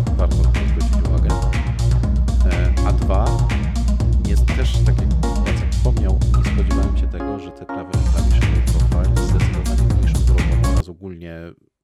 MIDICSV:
0, 0, Header, 1, 5, 480
1, 0, Start_track
1, 0, Tempo, 491803
1, 65, Time_signature, 4, 2, 24, 8
1, 10545, End_track
2, 0, Start_track
2, 0, Title_t, "Synth stab"
2, 0, Program_c, 0, 62
2, 1265, Note_on_c, 0, 61, 93
2, 1265, Note_on_c, 0, 70, 109
2, 1266, Note_on_c, 0, 65, 87
2, 1362, Note_off_c, 0, 61, 0
2, 1362, Note_off_c, 0, 70, 0
2, 1363, Note_off_c, 0, 65, 0
2, 2705, Note_on_c, 0, 61, 87
2, 2705, Note_on_c, 0, 65, 84
2, 2705, Note_on_c, 0, 73, 98
2, 2802, Note_off_c, 0, 65, 0
2, 2802, Note_off_c, 0, 73, 0
2, 2803, Note_off_c, 0, 61, 0
2, 3185, Note_on_c, 0, 61, 93
2, 3185, Note_on_c, 0, 65, 89
2, 3185, Note_on_c, 0, 70, 99
2, 3282, Note_off_c, 0, 65, 0
2, 3282, Note_off_c, 0, 70, 0
2, 3283, Note_off_c, 0, 61, 0
2, 5105, Note_on_c, 0, 65, 90
2, 5106, Note_on_c, 0, 61, 97
2, 5106, Note_on_c, 0, 70, 103
2, 5203, Note_off_c, 0, 61, 0
2, 5203, Note_off_c, 0, 65, 0
2, 5203, Note_off_c, 0, 70, 0
2, 6546, Note_on_c, 0, 61, 93
2, 6546, Note_on_c, 0, 65, 85
2, 6546, Note_on_c, 0, 73, 106
2, 6643, Note_off_c, 0, 61, 0
2, 6643, Note_off_c, 0, 65, 0
2, 6643, Note_off_c, 0, 73, 0
2, 7026, Note_on_c, 0, 61, 85
2, 7026, Note_on_c, 0, 65, 85
2, 7026, Note_on_c, 0, 68, 98
2, 7180, Note_off_c, 0, 61, 0
2, 7180, Note_off_c, 0, 65, 0
2, 7180, Note_off_c, 0, 68, 0
2, 7506, Note_on_c, 0, 61, 82
2, 7506, Note_on_c, 0, 65, 74
2, 7506, Note_on_c, 0, 70, 85
2, 7603, Note_off_c, 0, 61, 0
2, 7603, Note_off_c, 0, 65, 0
2, 7603, Note_off_c, 0, 70, 0
2, 8944, Note_on_c, 0, 61, 96
2, 8944, Note_on_c, 0, 65, 93
2, 8944, Note_on_c, 0, 70, 110
2, 9042, Note_off_c, 0, 61, 0
2, 9042, Note_off_c, 0, 65, 0
2, 9042, Note_off_c, 0, 70, 0
2, 10384, Note_on_c, 0, 61, 94
2, 10384, Note_on_c, 0, 65, 87
2, 10384, Note_on_c, 0, 73, 104
2, 10482, Note_off_c, 0, 61, 0
2, 10482, Note_off_c, 0, 65, 0
2, 10482, Note_off_c, 0, 73, 0
2, 10545, End_track
3, 0, Start_track
3, 0, Title_t, "Acid bass"
3, 0, Program_c, 1, 38
3, 67, Note_on_c, 1, 58, 83
3, 133, Note_off_c, 1, 58, 0
3, 189, Note_on_c, 1, 46, 74
3, 227, Note_off_c, 1, 46, 0
3, 307, Note_on_c, 1, 46, 77
3, 407, Note_off_c, 1, 46, 0
3, 428, Note_on_c, 1, 47, 96
3, 493, Note_off_c, 1, 47, 0
3, 547, Note_on_c, 1, 56, 80
3, 667, Note_on_c, 1, 46, 78
3, 682, Note_off_c, 1, 56, 0
3, 707, Note_off_c, 1, 46, 0
3, 786, Note_on_c, 1, 58, 74
3, 853, Note_off_c, 1, 58, 0
3, 907, Note_on_c, 1, 56, 76
3, 972, Note_off_c, 1, 56, 0
3, 1026, Note_on_c, 1, 46, 75
3, 1147, Note_on_c, 1, 34, 72
3, 1161, Note_off_c, 1, 46, 0
3, 1265, Note_on_c, 1, 46, 79
3, 1279, Note_off_c, 1, 34, 0
3, 1332, Note_off_c, 1, 46, 0
3, 1385, Note_on_c, 1, 47, 79
3, 1452, Note_off_c, 1, 47, 0
3, 1504, Note_on_c, 1, 58, 80
3, 1572, Note_off_c, 1, 58, 0
3, 1627, Note_on_c, 1, 46, 77
3, 1666, Note_off_c, 1, 46, 0
3, 1746, Note_on_c, 1, 46, 72
3, 1846, Note_off_c, 1, 46, 0
3, 1867, Note_on_c, 1, 47, 96
3, 1932, Note_off_c, 1, 47, 0
3, 1985, Note_on_c, 1, 56, 83
3, 2107, Note_on_c, 1, 46, 76
3, 2121, Note_off_c, 1, 56, 0
3, 2146, Note_off_c, 1, 46, 0
3, 2224, Note_on_c, 1, 58, 76
3, 2292, Note_off_c, 1, 58, 0
3, 2346, Note_on_c, 1, 56, 72
3, 2412, Note_off_c, 1, 56, 0
3, 2464, Note_on_c, 1, 46, 79
3, 2586, Note_on_c, 1, 34, 78
3, 2600, Note_off_c, 1, 46, 0
3, 2704, Note_on_c, 1, 46, 72
3, 2719, Note_off_c, 1, 34, 0
3, 2772, Note_off_c, 1, 46, 0
3, 2826, Note_on_c, 1, 47, 71
3, 2892, Note_off_c, 1, 47, 0
3, 2944, Note_on_c, 1, 58, 80
3, 3012, Note_off_c, 1, 58, 0
3, 3067, Note_on_c, 1, 46, 77
3, 3106, Note_off_c, 1, 46, 0
3, 3184, Note_on_c, 1, 46, 75
3, 3285, Note_off_c, 1, 46, 0
3, 3306, Note_on_c, 1, 47, 103
3, 3372, Note_off_c, 1, 47, 0
3, 3425, Note_on_c, 1, 56, 84
3, 3547, Note_on_c, 1, 46, 75
3, 3561, Note_off_c, 1, 56, 0
3, 3586, Note_off_c, 1, 46, 0
3, 3666, Note_on_c, 1, 58, 78
3, 3733, Note_off_c, 1, 58, 0
3, 3788, Note_on_c, 1, 56, 80
3, 3853, Note_off_c, 1, 56, 0
3, 3906, Note_on_c, 1, 46, 86
3, 4028, Note_on_c, 1, 34, 76
3, 4042, Note_off_c, 1, 46, 0
3, 4146, Note_on_c, 1, 46, 73
3, 4161, Note_off_c, 1, 34, 0
3, 4213, Note_off_c, 1, 46, 0
3, 4267, Note_on_c, 1, 47, 70
3, 4333, Note_off_c, 1, 47, 0
3, 4387, Note_on_c, 1, 58, 84
3, 4453, Note_off_c, 1, 58, 0
3, 4508, Note_on_c, 1, 46, 76
3, 4547, Note_off_c, 1, 46, 0
3, 4626, Note_on_c, 1, 46, 74
3, 4726, Note_off_c, 1, 46, 0
3, 4747, Note_on_c, 1, 47, 105
3, 4813, Note_off_c, 1, 47, 0
3, 4866, Note_on_c, 1, 56, 78
3, 4988, Note_on_c, 1, 46, 76
3, 5002, Note_off_c, 1, 56, 0
3, 5027, Note_off_c, 1, 46, 0
3, 5107, Note_on_c, 1, 58, 76
3, 5173, Note_off_c, 1, 58, 0
3, 5229, Note_on_c, 1, 56, 79
3, 5293, Note_off_c, 1, 56, 0
3, 5347, Note_on_c, 1, 46, 84
3, 5468, Note_on_c, 1, 34, 77
3, 5483, Note_off_c, 1, 46, 0
3, 5587, Note_on_c, 1, 46, 80
3, 5602, Note_off_c, 1, 34, 0
3, 5653, Note_off_c, 1, 46, 0
3, 5709, Note_on_c, 1, 47, 79
3, 5774, Note_off_c, 1, 47, 0
3, 5827, Note_on_c, 1, 58, 83
3, 5893, Note_off_c, 1, 58, 0
3, 5949, Note_on_c, 1, 46, 74
3, 5987, Note_off_c, 1, 46, 0
3, 6068, Note_on_c, 1, 46, 76
3, 6167, Note_off_c, 1, 46, 0
3, 6189, Note_on_c, 1, 47, 99
3, 6254, Note_off_c, 1, 47, 0
3, 6308, Note_on_c, 1, 56, 86
3, 6430, Note_on_c, 1, 46, 80
3, 6444, Note_off_c, 1, 56, 0
3, 6467, Note_off_c, 1, 46, 0
3, 6547, Note_on_c, 1, 58, 78
3, 6613, Note_off_c, 1, 58, 0
3, 6669, Note_on_c, 1, 56, 75
3, 6733, Note_off_c, 1, 56, 0
3, 7746, Note_on_c, 1, 46, 90
3, 7813, Note_off_c, 1, 46, 0
3, 7867, Note_on_c, 1, 53, 81
3, 7906, Note_off_c, 1, 53, 0
3, 7984, Note_on_c, 1, 58, 75
3, 8085, Note_off_c, 1, 58, 0
3, 8105, Note_on_c, 1, 46, 71
3, 8204, Note_off_c, 1, 46, 0
3, 8225, Note_on_c, 1, 44, 81
3, 8347, Note_on_c, 1, 46, 80
3, 8361, Note_off_c, 1, 44, 0
3, 8386, Note_off_c, 1, 46, 0
3, 8465, Note_on_c, 1, 46, 79
3, 8505, Note_off_c, 1, 46, 0
3, 8587, Note_on_c, 1, 47, 74
3, 8652, Note_off_c, 1, 47, 0
3, 8705, Note_on_c, 1, 53, 79
3, 8806, Note_off_c, 1, 53, 0
3, 8826, Note_on_c, 1, 46, 77
3, 8945, Note_on_c, 1, 58, 80
3, 8960, Note_off_c, 1, 46, 0
3, 9012, Note_off_c, 1, 58, 0
3, 9067, Note_on_c, 1, 44, 110
3, 9132, Note_off_c, 1, 44, 0
3, 9185, Note_on_c, 1, 46, 82
3, 9252, Note_off_c, 1, 46, 0
3, 9308, Note_on_c, 1, 53, 77
3, 9346, Note_off_c, 1, 53, 0
3, 9426, Note_on_c, 1, 58, 79
3, 9526, Note_off_c, 1, 58, 0
3, 9548, Note_on_c, 1, 46, 79
3, 9645, Note_off_c, 1, 46, 0
3, 9665, Note_on_c, 1, 44, 85
3, 9786, Note_on_c, 1, 46, 79
3, 9801, Note_off_c, 1, 44, 0
3, 9826, Note_off_c, 1, 46, 0
3, 9905, Note_on_c, 1, 46, 78
3, 9945, Note_off_c, 1, 46, 0
3, 10026, Note_on_c, 1, 47, 78
3, 10092, Note_off_c, 1, 47, 0
3, 10145, Note_on_c, 1, 53, 88
3, 10246, Note_off_c, 1, 53, 0
3, 10266, Note_on_c, 1, 46, 85
3, 10385, Note_on_c, 1, 58, 79
3, 10399, Note_off_c, 1, 46, 0
3, 10452, Note_off_c, 1, 58, 0
3, 10507, Note_on_c, 1, 44, 102
3, 10545, Note_off_c, 1, 44, 0
3, 10545, End_track
4, 0, Start_track
4, 0, Title_t, "Sub bass"
4, 0, Program_c, 2, 38
4, 305, Note_on_c, 2, 34, 99
4, 500, Note_off_c, 2, 34, 0
4, 785, Note_on_c, 2, 34, 79
4, 980, Note_off_c, 2, 34, 0
4, 1265, Note_on_c, 2, 32, 96
4, 1460, Note_off_c, 2, 32, 0
4, 1505, Note_on_c, 2, 34, 100
4, 1699, Note_off_c, 2, 34, 0
4, 1745, Note_on_c, 2, 34, 79
4, 1940, Note_off_c, 2, 34, 0
4, 2225, Note_on_c, 2, 34, 97
4, 2419, Note_off_c, 2, 34, 0
4, 2704, Note_on_c, 2, 34, 89
4, 2899, Note_off_c, 2, 34, 0
4, 3184, Note_on_c, 2, 32, 92
4, 3379, Note_off_c, 2, 32, 0
4, 3425, Note_on_c, 2, 34, 101
4, 3620, Note_off_c, 2, 34, 0
4, 3664, Note_on_c, 2, 34, 78
4, 3859, Note_off_c, 2, 34, 0
4, 4145, Note_on_c, 2, 34, 99
4, 4339, Note_off_c, 2, 34, 0
4, 4626, Note_on_c, 2, 34, 82
4, 4820, Note_off_c, 2, 34, 0
4, 5106, Note_on_c, 2, 32, 96
4, 5300, Note_off_c, 2, 32, 0
4, 5346, Note_on_c, 2, 34, 97
4, 5540, Note_off_c, 2, 34, 0
4, 5586, Note_on_c, 2, 34, 84
4, 5780, Note_off_c, 2, 34, 0
4, 6065, Note_on_c, 2, 34, 97
4, 6259, Note_off_c, 2, 34, 0
4, 6546, Note_on_c, 2, 34, 85
4, 6740, Note_off_c, 2, 34, 0
4, 7985, Note_on_c, 2, 34, 102
4, 8180, Note_off_c, 2, 34, 0
4, 8466, Note_on_c, 2, 34, 84
4, 8660, Note_off_c, 2, 34, 0
4, 8945, Note_on_c, 2, 32, 99
4, 9139, Note_off_c, 2, 32, 0
4, 9185, Note_on_c, 2, 34, 108
4, 9379, Note_off_c, 2, 34, 0
4, 9425, Note_on_c, 2, 34, 80
4, 9619, Note_off_c, 2, 34, 0
4, 9904, Note_on_c, 2, 34, 106
4, 10099, Note_off_c, 2, 34, 0
4, 10385, Note_on_c, 2, 34, 88
4, 10545, Note_off_c, 2, 34, 0
4, 10545, End_track
5, 0, Start_track
5, 0, Title_t, "Drums"
5, 65, Note_on_c, 9, 36, 116
5, 65, Note_on_c, 9, 42, 48
5, 163, Note_off_c, 9, 36, 0
5, 163, Note_off_c, 9, 42, 0
5, 187, Note_on_c, 9, 42, 25
5, 285, Note_off_c, 9, 42, 0
5, 305, Note_on_c, 9, 36, 80
5, 306, Note_on_c, 9, 46, 101
5, 306, Note_on_c, 9, 47, 74
5, 403, Note_off_c, 9, 36, 0
5, 403, Note_off_c, 9, 46, 0
5, 403, Note_off_c, 9, 47, 0
5, 427, Note_on_c, 9, 42, 46
5, 525, Note_off_c, 9, 42, 0
5, 542, Note_on_c, 9, 39, 111
5, 545, Note_on_c, 9, 36, 109
5, 546, Note_on_c, 9, 42, 53
5, 640, Note_off_c, 9, 39, 0
5, 643, Note_off_c, 9, 36, 0
5, 643, Note_off_c, 9, 42, 0
5, 668, Note_on_c, 9, 42, 23
5, 765, Note_off_c, 9, 42, 0
5, 786, Note_on_c, 9, 46, 90
5, 883, Note_off_c, 9, 46, 0
5, 908, Note_on_c, 9, 42, 48
5, 1005, Note_off_c, 9, 42, 0
5, 1025, Note_on_c, 9, 36, 111
5, 1026, Note_on_c, 9, 42, 49
5, 1122, Note_off_c, 9, 36, 0
5, 1124, Note_off_c, 9, 42, 0
5, 1148, Note_on_c, 9, 42, 26
5, 1148, Note_on_c, 9, 47, 91
5, 1246, Note_off_c, 9, 42, 0
5, 1246, Note_off_c, 9, 47, 0
5, 1266, Note_on_c, 9, 46, 106
5, 1364, Note_off_c, 9, 46, 0
5, 1388, Note_on_c, 9, 42, 51
5, 1485, Note_off_c, 9, 42, 0
5, 1502, Note_on_c, 9, 39, 109
5, 1505, Note_on_c, 9, 36, 113
5, 1506, Note_on_c, 9, 42, 50
5, 1600, Note_off_c, 9, 39, 0
5, 1603, Note_off_c, 9, 36, 0
5, 1603, Note_off_c, 9, 42, 0
5, 1628, Note_on_c, 9, 42, 25
5, 1725, Note_off_c, 9, 42, 0
5, 1745, Note_on_c, 9, 46, 93
5, 1843, Note_off_c, 9, 46, 0
5, 1867, Note_on_c, 9, 42, 49
5, 1965, Note_off_c, 9, 42, 0
5, 1985, Note_on_c, 9, 36, 110
5, 1985, Note_on_c, 9, 42, 49
5, 2083, Note_off_c, 9, 36, 0
5, 2083, Note_off_c, 9, 42, 0
5, 2108, Note_on_c, 9, 42, 25
5, 2205, Note_off_c, 9, 42, 0
5, 2225, Note_on_c, 9, 36, 76
5, 2225, Note_on_c, 9, 46, 94
5, 2323, Note_off_c, 9, 36, 0
5, 2323, Note_off_c, 9, 46, 0
5, 2347, Note_on_c, 9, 42, 52
5, 2445, Note_off_c, 9, 42, 0
5, 2462, Note_on_c, 9, 39, 110
5, 2465, Note_on_c, 9, 36, 100
5, 2466, Note_on_c, 9, 42, 52
5, 2560, Note_off_c, 9, 39, 0
5, 2563, Note_off_c, 9, 36, 0
5, 2563, Note_off_c, 9, 42, 0
5, 2587, Note_on_c, 9, 42, 23
5, 2684, Note_off_c, 9, 42, 0
5, 2704, Note_on_c, 9, 46, 87
5, 2802, Note_off_c, 9, 46, 0
5, 2827, Note_on_c, 9, 42, 51
5, 2924, Note_off_c, 9, 42, 0
5, 2945, Note_on_c, 9, 36, 102
5, 2945, Note_on_c, 9, 42, 50
5, 3043, Note_off_c, 9, 36, 0
5, 3043, Note_off_c, 9, 42, 0
5, 3067, Note_on_c, 9, 42, 25
5, 3165, Note_off_c, 9, 42, 0
5, 3185, Note_on_c, 9, 46, 104
5, 3283, Note_off_c, 9, 46, 0
5, 3307, Note_on_c, 9, 42, 51
5, 3404, Note_off_c, 9, 42, 0
5, 3422, Note_on_c, 9, 39, 114
5, 3425, Note_on_c, 9, 36, 116
5, 3425, Note_on_c, 9, 42, 49
5, 3520, Note_off_c, 9, 39, 0
5, 3523, Note_off_c, 9, 36, 0
5, 3523, Note_off_c, 9, 42, 0
5, 3547, Note_on_c, 9, 42, 25
5, 3645, Note_off_c, 9, 42, 0
5, 3665, Note_on_c, 9, 46, 89
5, 3763, Note_off_c, 9, 46, 0
5, 3786, Note_on_c, 9, 42, 52
5, 3884, Note_off_c, 9, 42, 0
5, 3905, Note_on_c, 9, 36, 107
5, 3905, Note_on_c, 9, 42, 54
5, 4003, Note_off_c, 9, 36, 0
5, 4003, Note_off_c, 9, 42, 0
5, 4028, Note_on_c, 9, 42, 27
5, 4125, Note_off_c, 9, 42, 0
5, 4145, Note_on_c, 9, 36, 73
5, 4145, Note_on_c, 9, 46, 89
5, 4145, Note_on_c, 9, 47, 72
5, 4243, Note_off_c, 9, 36, 0
5, 4243, Note_off_c, 9, 46, 0
5, 4243, Note_off_c, 9, 47, 0
5, 4267, Note_on_c, 9, 42, 49
5, 4365, Note_off_c, 9, 42, 0
5, 4382, Note_on_c, 9, 39, 119
5, 4385, Note_on_c, 9, 36, 101
5, 4385, Note_on_c, 9, 42, 55
5, 4479, Note_off_c, 9, 39, 0
5, 4483, Note_off_c, 9, 36, 0
5, 4483, Note_off_c, 9, 42, 0
5, 4507, Note_on_c, 9, 42, 25
5, 4604, Note_off_c, 9, 42, 0
5, 4625, Note_on_c, 9, 46, 87
5, 4723, Note_off_c, 9, 46, 0
5, 4746, Note_on_c, 9, 42, 54
5, 4844, Note_off_c, 9, 42, 0
5, 4865, Note_on_c, 9, 42, 54
5, 4866, Note_on_c, 9, 36, 108
5, 4963, Note_off_c, 9, 36, 0
5, 4963, Note_off_c, 9, 42, 0
5, 4987, Note_on_c, 9, 42, 28
5, 4987, Note_on_c, 9, 47, 84
5, 5084, Note_off_c, 9, 42, 0
5, 5084, Note_off_c, 9, 47, 0
5, 5105, Note_on_c, 9, 46, 101
5, 5202, Note_off_c, 9, 46, 0
5, 5227, Note_on_c, 9, 42, 51
5, 5325, Note_off_c, 9, 42, 0
5, 5342, Note_on_c, 9, 39, 119
5, 5346, Note_on_c, 9, 36, 112
5, 5346, Note_on_c, 9, 42, 52
5, 5440, Note_off_c, 9, 39, 0
5, 5443, Note_off_c, 9, 36, 0
5, 5443, Note_off_c, 9, 42, 0
5, 5467, Note_on_c, 9, 42, 27
5, 5565, Note_off_c, 9, 42, 0
5, 5585, Note_on_c, 9, 46, 87
5, 5682, Note_off_c, 9, 46, 0
5, 5707, Note_on_c, 9, 42, 51
5, 5804, Note_off_c, 9, 42, 0
5, 5826, Note_on_c, 9, 36, 112
5, 5826, Note_on_c, 9, 42, 53
5, 5923, Note_off_c, 9, 36, 0
5, 5923, Note_off_c, 9, 42, 0
5, 5947, Note_on_c, 9, 42, 28
5, 6045, Note_off_c, 9, 42, 0
5, 6065, Note_on_c, 9, 36, 76
5, 6066, Note_on_c, 9, 46, 91
5, 6163, Note_off_c, 9, 36, 0
5, 6163, Note_off_c, 9, 46, 0
5, 6187, Note_on_c, 9, 42, 54
5, 6187, Note_on_c, 9, 76, 80
5, 6285, Note_off_c, 9, 42, 0
5, 6285, Note_off_c, 9, 76, 0
5, 6302, Note_on_c, 9, 39, 118
5, 6305, Note_on_c, 9, 36, 103
5, 6305, Note_on_c, 9, 42, 57
5, 6305, Note_on_c, 9, 47, 78
5, 6400, Note_off_c, 9, 39, 0
5, 6403, Note_off_c, 9, 36, 0
5, 6403, Note_off_c, 9, 42, 0
5, 6403, Note_off_c, 9, 47, 0
5, 6426, Note_on_c, 9, 42, 25
5, 6524, Note_off_c, 9, 42, 0
5, 6545, Note_on_c, 9, 46, 87
5, 6642, Note_off_c, 9, 46, 0
5, 6666, Note_on_c, 9, 42, 56
5, 6667, Note_on_c, 9, 36, 62
5, 6764, Note_off_c, 9, 36, 0
5, 6764, Note_off_c, 9, 42, 0
5, 7743, Note_on_c, 9, 82, 56
5, 7745, Note_on_c, 9, 36, 117
5, 7745, Note_on_c, 9, 42, 56
5, 7745, Note_on_c, 9, 49, 103
5, 7840, Note_off_c, 9, 82, 0
5, 7843, Note_off_c, 9, 36, 0
5, 7843, Note_off_c, 9, 42, 0
5, 7843, Note_off_c, 9, 49, 0
5, 7867, Note_on_c, 9, 42, 28
5, 7871, Note_on_c, 9, 82, 27
5, 7964, Note_off_c, 9, 42, 0
5, 7969, Note_off_c, 9, 82, 0
5, 7978, Note_on_c, 9, 82, 91
5, 7985, Note_on_c, 9, 36, 82
5, 7985, Note_on_c, 9, 46, 97
5, 8075, Note_off_c, 9, 82, 0
5, 8083, Note_off_c, 9, 36, 0
5, 8083, Note_off_c, 9, 46, 0
5, 8107, Note_on_c, 9, 42, 53
5, 8109, Note_on_c, 9, 82, 37
5, 8204, Note_off_c, 9, 42, 0
5, 8207, Note_off_c, 9, 82, 0
5, 8217, Note_on_c, 9, 82, 53
5, 8222, Note_on_c, 9, 39, 127
5, 8225, Note_on_c, 9, 36, 116
5, 8225, Note_on_c, 9, 42, 58
5, 8225, Note_on_c, 9, 47, 94
5, 8315, Note_off_c, 9, 82, 0
5, 8320, Note_off_c, 9, 39, 0
5, 8323, Note_off_c, 9, 36, 0
5, 8323, Note_off_c, 9, 42, 0
5, 8323, Note_off_c, 9, 47, 0
5, 8347, Note_on_c, 9, 82, 24
5, 8348, Note_on_c, 9, 42, 27
5, 8445, Note_off_c, 9, 42, 0
5, 8445, Note_off_c, 9, 82, 0
5, 8465, Note_on_c, 9, 46, 94
5, 8465, Note_on_c, 9, 47, 82
5, 8466, Note_on_c, 9, 82, 93
5, 8563, Note_off_c, 9, 46, 0
5, 8563, Note_off_c, 9, 47, 0
5, 8564, Note_off_c, 9, 82, 0
5, 8586, Note_on_c, 9, 42, 54
5, 8593, Note_on_c, 9, 82, 35
5, 8684, Note_off_c, 9, 42, 0
5, 8690, Note_off_c, 9, 82, 0
5, 8698, Note_on_c, 9, 82, 51
5, 8704, Note_on_c, 9, 36, 116
5, 8705, Note_on_c, 9, 42, 59
5, 8795, Note_off_c, 9, 82, 0
5, 8802, Note_off_c, 9, 36, 0
5, 8803, Note_off_c, 9, 42, 0
5, 8822, Note_on_c, 9, 82, 30
5, 8827, Note_on_c, 9, 42, 27
5, 8919, Note_off_c, 9, 82, 0
5, 8925, Note_off_c, 9, 42, 0
5, 8945, Note_on_c, 9, 46, 112
5, 8949, Note_on_c, 9, 82, 92
5, 9043, Note_off_c, 9, 46, 0
5, 9047, Note_off_c, 9, 82, 0
5, 9067, Note_on_c, 9, 42, 54
5, 9067, Note_on_c, 9, 47, 93
5, 9067, Note_on_c, 9, 82, 41
5, 9164, Note_off_c, 9, 42, 0
5, 9164, Note_off_c, 9, 47, 0
5, 9165, Note_off_c, 9, 82, 0
5, 9182, Note_on_c, 9, 39, 120
5, 9182, Note_on_c, 9, 82, 56
5, 9184, Note_on_c, 9, 36, 124
5, 9185, Note_on_c, 9, 42, 55
5, 9279, Note_off_c, 9, 39, 0
5, 9279, Note_off_c, 9, 82, 0
5, 9282, Note_off_c, 9, 36, 0
5, 9283, Note_off_c, 9, 42, 0
5, 9306, Note_on_c, 9, 42, 29
5, 9309, Note_on_c, 9, 82, 29
5, 9404, Note_off_c, 9, 42, 0
5, 9407, Note_off_c, 9, 82, 0
5, 9423, Note_on_c, 9, 82, 90
5, 9425, Note_on_c, 9, 46, 96
5, 9521, Note_off_c, 9, 82, 0
5, 9523, Note_off_c, 9, 46, 0
5, 9545, Note_on_c, 9, 82, 44
5, 9546, Note_on_c, 9, 42, 56
5, 9643, Note_off_c, 9, 82, 0
5, 9644, Note_off_c, 9, 42, 0
5, 9664, Note_on_c, 9, 36, 126
5, 9665, Note_on_c, 9, 42, 51
5, 9665, Note_on_c, 9, 82, 51
5, 9762, Note_off_c, 9, 36, 0
5, 9763, Note_off_c, 9, 42, 0
5, 9763, Note_off_c, 9, 82, 0
5, 9787, Note_on_c, 9, 42, 26
5, 9787, Note_on_c, 9, 47, 88
5, 9787, Note_on_c, 9, 82, 28
5, 9884, Note_off_c, 9, 42, 0
5, 9884, Note_off_c, 9, 47, 0
5, 9884, Note_off_c, 9, 82, 0
5, 9904, Note_on_c, 9, 36, 81
5, 9904, Note_on_c, 9, 46, 104
5, 9904, Note_on_c, 9, 82, 93
5, 10001, Note_off_c, 9, 82, 0
5, 10002, Note_off_c, 9, 36, 0
5, 10002, Note_off_c, 9, 46, 0
5, 10026, Note_on_c, 9, 42, 52
5, 10029, Note_on_c, 9, 82, 37
5, 10124, Note_off_c, 9, 42, 0
5, 10127, Note_off_c, 9, 82, 0
5, 10136, Note_on_c, 9, 82, 50
5, 10141, Note_on_c, 9, 39, 125
5, 10144, Note_on_c, 9, 36, 116
5, 10145, Note_on_c, 9, 42, 58
5, 10145, Note_on_c, 9, 47, 101
5, 10234, Note_off_c, 9, 82, 0
5, 10239, Note_off_c, 9, 39, 0
5, 10242, Note_off_c, 9, 36, 0
5, 10242, Note_off_c, 9, 42, 0
5, 10242, Note_off_c, 9, 47, 0
5, 10266, Note_on_c, 9, 42, 26
5, 10267, Note_on_c, 9, 82, 26
5, 10364, Note_off_c, 9, 42, 0
5, 10365, Note_off_c, 9, 82, 0
5, 10384, Note_on_c, 9, 46, 95
5, 10384, Note_on_c, 9, 82, 95
5, 10481, Note_off_c, 9, 82, 0
5, 10482, Note_off_c, 9, 46, 0
5, 10508, Note_on_c, 9, 42, 54
5, 10510, Note_on_c, 9, 82, 40
5, 10545, Note_off_c, 9, 42, 0
5, 10545, Note_off_c, 9, 82, 0
5, 10545, End_track
0, 0, End_of_file